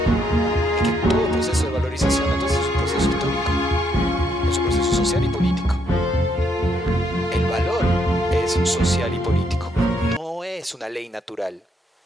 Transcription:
0.00 1.96 D#4 medium
0.00 1.96 D#5 medium
0.00 1.96 A#5 medium
0.06 0.15 D#2 loud
0.06 0.16 D#2 medium
0.06 0.29 F#3 medium
0.06 1.03 F4 loud
0.06 1.03 G#4 loud
0.06 taiko loud
0.31 0.39 D#2 medium
0.31 0.41 D#2 medium
0.31 0.40 D#3 medium
0.31 taiko low-mid medium
0.55 taiko low-mid medium
0.79 0.88 D#2 medium
0.79 0.89 D#2 medium
0.79 0.87 D#3 medium
0.79 taiko low-mid medium
1.03 1.11 D#2 loud
1.03 1.13 D#2 loud
1.03 1.26 F#3 loud
1.03 1.77 D#4 loud
1.03 1.76 F#4 loud
1.03 taiko medium
1.28 1.36 D#2 medium
1.28 1.38 D#2 medium
1.28 1.36 D#3 medium
1.53 1.61 D#2 medium
1.53 1.62 D#2 medium
1.53 1.62 D#3 medium
1.53 taiko low-mid medium
1.78 taiko low-mid medium
2.00 2.09 C#2 loud
2.00 2.11 C#2 loud
2.00 2.23 F3 loud
2.00 5.65 F4 loud
2.00 2.46 G#4 loud
2.00 2.45 C#5 loud
2.00 5.65 G#5 medium
2.00 5.65 C#6 medium
2.00 taiko loud
2.25 2.34 C#2 medium
2.25 2.35 C#2 medium
2.25 2.33 C#3 medium
2.25 taiko low-mid medium
2.49 2.85 F4 loud
2.49 2.85 G#4 loud
2.49 taiko low-mid medium
2.74 2.82 C#2 medium
2.74 2.83 C#2 medium
2.74 2.83 C#3 medium
2.74 taiko low-mid medium
2.85 2.97 F#4 medium
2.85 2.99 A#4 loud
2.98 3.06 C#2 medium
2.98 3.07 C#2 loud
2.98 3.20 F3 loud
2.98 3.93 F4 loud
2.98 3.95 G#4 loud
2.98 taiko medium
3.23 3.31 C#2 medium
3.23 3.31 C#3 medium
3.46 3.55 C#2 medium
3.46 3.56 C#2 medium
3.46 3.54 C#3 medium
3.46 taiko low-mid medium
3.71 taiko low-mid medium
3.93 4.03 C#2 medium
3.93 4.04 C#2 medium
3.93 4.16 F3 medium
3.93 5.61 C#4 medium
3.93 5.65 F4 loud
3.93 taiko medium
4.18 4.27 C#2 medium
4.18 4.29 C#2 medium
4.18 4.26 C#3 medium
4.18 taiko low-mid medium
4.43 taiko low-mid medium
4.66 4.75 C#2 medium
4.66 4.77 C#2 medium
4.66 4.74 C#3 medium
4.66 taiko low-mid medium
4.91 4.99 C#2 medium
4.91 5.01 C#2 medium
4.91 5.14 F3 medium
4.91 taiko medium
5.15 5.24 C#2 medium
5.15 5.25 C#2 soft
5.15 5.23 C#3 medium
5.15 taiko mid medium
5.39 5.48 C#2 soft
5.39 5.49 C#2 medium
5.39 5.47 C#3 soft
5.39 taiko high medium
5.65 taiko low medium
5.87 5.98 F1 medium
5.87 5.97 F2 medium
5.87 6.11 F3 medium
5.87 9.73 F4 medium
5.87 6.33 A4 medium
5.87 6.33 C5 loud
5.87 9.73 F5 medium
5.87 9.73 C6 medium
5.87 taiko medium
6.12 6.21 F1 medium
6.12 6.22 F2 medium
6.12 6.20 C3 medium
6.12 taiko low-mid medium
6.37 6.74 F4 medium
6.37 6.74 A4 medium
6.37 taiko low-mid medium
6.60 6.71 F1 medium
6.60 6.70 F2 medium
6.60 6.68 C3 medium
6.60 taiko low-mid soft
6.73 6.86 F#4 medium
6.73 6.85 A#4 medium
6.84 6.95 F1 medium
6.84 6.95 F2 medium
6.84 7.08 F3 medium
6.84 7.80 F4 medium
6.84 7.81 A4 medium
6.84 taiko medium
7.09 7.19 F1 medium
7.09 7.19 F2 medium
7.09 7.17 C3 medium
7.34 7.43 F1 medium
7.34 7.43 F2 medium
7.34 7.42 C3 medium
7.34 taiko low-mid medium
7.59 taiko low-mid medium
7.81 7.92 F1 medium
7.81 7.90 F2 medium
7.81 8.05 F3 medium
7.81 8.77 F4 medium
7.81 8.78 A4 loud
7.81 taiko medium
8.06 8.17 F1 medium
8.06 8.16 F2 medium
8.06 8.14 C3 medium
8.06 taiko low-mid medium
8.31 taiko low-mid medium
8.54 8.64 F1 medium
8.54 8.64 F2 medium
8.54 8.62 C3 medium
8.54 taiko low-mid medium
8.79 8.89 F1 loud
8.79 8.87 F2 medium
8.79 9.03 F3 medium
8.79 9.53 C4 medium
8.79 9.53 F4 medium
8.79 taiko medium
9.04 9.13 F1 medium
9.04 9.12 F2 medium
9.04 9.12 C3 medium
9.28 9.38 F1 medium
9.28 9.36 F2 medium
9.28 9.36 C3 medium
9.28 taiko low-mid medium
9.52 taiko low-mid medium
9.76 9.86 A#1 medium
9.76 9.85 A#2 loud
9.76 9.83 A#2 soft
9.76 9.99 F3 medium
9.76 10.17 F4 medium
9.76 10.17 A#4 loud
9.76 10.17 C#5 loud
9.76 10.17 F5 medium
9.76 10.17 A#5 medium
9.76 taiko loud
9.84 9.91 A#2 soft
9.92 9.99 A#2 soft
10.00 10.11 A#1 medium
10.00 10.07 A#2 soft
10.00 10.09 A#2 medium
10.00 10.08 C#3 medium
10.00 taiko low-mid soft
10.08 10.14 A#2 soft

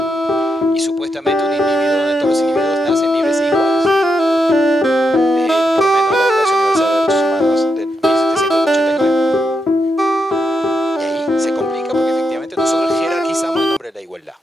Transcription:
0.00 0.21 E4 medium
0.00 0.89 E4 medium
0.29 0.54 G4 medium
0.61 1.10 E4 medium
1.26 2.26 D4 medium
1.26 1.51 G4 medium
1.59 2.08 G4 medium
2.23 2.58 C4 medium
2.23 2.48 E4 medium
2.56 2.91 D4 medium
2.56 2.80 G4 medium
2.88 3.37 E4 medium
2.88 3.24 E4 medium
3.23 3.56 D4 medium
3.52 3.88 E4 medium
3.52 3.77 G4 medium
3.85 4.34 G4 medium
3.85 4.04 G4 medium
4.03 4.21 F4 medium
4.19 4.53 E4 medium
4.49 4.83 D4 medium
4.49 4.74 E4 medium
4.81 5.18 C4 medium
4.81 5.06 G4 medium
5.13 5.47 B3 medium
5.13 5.63 E4 medium
5.49 5.77 E4 medium
5.78 6.03 G4 medium
5.78 6.14 G4 loud
6.10 6.60 G4 medium
6.10 6.31 B4 medium
6.29 6.47 A4 loud
6.45 6.78 G4 loud
6.75 7.00 E4 medium
6.75 7.07 E4 medium
7.08 7.42 D4 medium
7.08 7.32 G4 medium
7.40 7.73 C4 medium
7.40 7.89 E4 medium
8.03 8.37 E4 medium
8.03 8.29 G4 medium
8.35 8.50 G4 loud
8.35 8.86 G4 medium
8.50 8.66 E4 medium
8.67 8.98 D4 loud
8.99 9.61 C4 medium
8.99 9.26 E4 medium
9.34 9.58 G4 medium
9.66 10.16 E4 medium
9.98 10.33 G4 medium
10.31 10.98 E4 medium
10.31 10.56 G4 medium
10.64 11.13 G4 medium
10.96 11.30 D4 medium
11.28 11.63 C4 medium
11.28 11.52 E4 medium
11.60 11.93 B3 medium
11.60 11.85 G4 medium
11.93 12.39 C4 medium
11.93 12.42 E4 medium
12.57 13.09 E4 medium
12.57 12.82 G4 medium
12.90 13.39 G4 medium
13.07 13.25 F4 medium
13.23 13.57 E4 medium
13.55 13.77 E4 medium
13.55 13.77 G4 medium

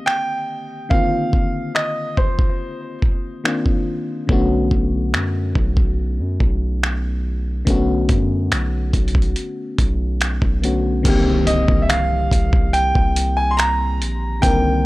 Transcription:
0.00 0.88 D3 medium
0.00 0.86 D#3 medium
0.00 0.87 A#3 medium
0.00 0.87 C4 medium
0.00 0.92 G4 medium
0.06 0.93 G5 medium
0.06 finger snap loud
0.89 3.42 D3 medium
0.89 3.40 D#3 medium
0.89 3.40 A#3 medium
0.89 3.41 C4 medium
0.89 1.71 F5 medium
0.89 kick loud
0.94 3.42 F4 medium
1.33 kick medium
1.75 2.19 D#5 medium
1.75 finger snap loud
2.17 2.98 C5 medium
2.17 kick medium
2.39 kick medium
3.02 kick medium
3.44 4.29 D#3 medium
3.44 4.29 A#3 medium
3.44 4.29 C4 medium
3.44 4.30 D4 medium
3.44 4.30 F4 medium
3.44 finger snap loud
3.66 kick medium
4.27 4.70 B1 loud
4.27 4.35 C#3 medium
4.27 7.63 A3 medium
4.27 7.63 B3 medium
4.27 kick loud
4.31 7.64 D3 medium
4.31 7.64 C#4 medium
4.31 7.65 F#4 medium
4.71 5.15 B1 loud
4.71 kick medium
5.14 5.54 F#2 loud
5.14 finger snap loud
5.55 6.21 B1 loud
5.55 kick medium
5.77 kick medium
6.19 6.39 F#2 loud
6.40 7.63 B1 loud
6.40 kick medium
6.83 finger snap loud
7.65 8.08 B1 loud
7.65 10.58 D3 medium
7.65 10.59 A3 medium
7.65 10.59 B3 medium
7.65 10.60 C#4 medium
7.65 kick loud
7.65 closed hi-hat medium
7.70 10.61 F#4 medium
8.09 8.50 F#2 medium
8.09 kick medium
8.09 closed hi-hat medium
8.52 8.92 B1 medium
8.52 finger snap loud
8.52 closed hi-hat medium
8.93 9.34 B1 loud
8.93 kick medium
8.93 closed hi-hat medium
9.08 closed hi-hat soft
9.15 kick medium
9.22 closed hi-hat soft
9.36 closed hi-hat medium
9.78 10.39 B1 loud
9.78 kick medium
9.78 closed hi-hat medium
10.21 finger snap loud
10.21 closed hi-hat medium
10.42 11.03 B1 loud
10.42 kick medium
10.62 11.05 D3 medium
10.62 11.05 A3 soft
10.62 11.05 B3 medium
10.62 11.06 C#4 medium
10.62 11.06 F#4 medium
10.62 closed hi-hat medium
11.03 11.66 C2 loud
11.03 14.40 D3 medium
11.03 14.38 D#3 medium
11.03 14.39 A#3 medium
11.03 14.39 C4 medium
11.03 kick loud
11.03 closed hi-hat medium
11.03 crash medium
11.03 impact medium
11.08 14.41 G4 medium
11.47 11.80 D#5 medium
11.47 closed hi-hat medium
11.68 12.29 C2 loud
11.68 kick loud
11.82 11.89 E5 medium
11.89 12.77 F5 medium
11.89 finger snap loud
11.89 closed hi-hat medium
12.31 12.93 C2 loud
12.31 kick medium
12.31 closed hi-hat medium
12.53 kick loud
12.73 13.39 G5 loud
12.73 closed hi-hat medium
12.95 14.02 C2 loud
12.95 kick medium
13.16 closed hi-hat medium
13.37 13.52 G#5 medium
13.51 13.58 C6 medium
13.57 14.45 A#5 loud
13.57 finger snap loud
13.57 closed hi-hat medium
14.01 14.41 A#1 medium
14.01 closed hi-hat medium
14.41 14.86 C2 loud
14.41 14.86 D3 medium
14.41 14.86 D#3 medium
14.41 14.86 A#3 medium
14.41 14.86 C4 medium
14.41 14.86 G5 medium
14.41 kick loud
14.41 closed hi-hat medium
14.46 14.86 A#4 medium

